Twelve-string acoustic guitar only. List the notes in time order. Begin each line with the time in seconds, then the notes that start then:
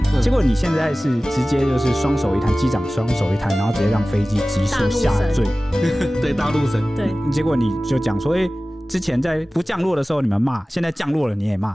0.05 G3 B3 D4 B4
0.41 B3 D4 B4
0.64 G3 B3 D4 B4
1.00 B3 D4 B4
1.23 D3 D4 F4 A4
1.59 D4 F4 A4
1.85 D3 D4 F4 A4
2.47 D3 D4 F4 A4
2.84 D4 F4 A4
3.08 D3 D4 F4 A4
3.49 D4 F4 A4
3.73 G3 B3 D4 B4
4.12 B3 D4 B4
4.36 G3 B3 D4 B4
5.03 G3 B3 D4 B4
5.46 B3 D4 B4
5.74 G3 B3 D4 B4
6.15 B3 D4 B4
6.38 A2
6.43 A3 C#4
6.50 E4 A4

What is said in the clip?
嗯、结果你现在是直接就是双手一摊，机长双手一摊，然后直接让飞机急速下坠。对，大陆神。对，结果你就讲说，哎、欸，之前在不降落的时候你们骂，现在降落了你也骂。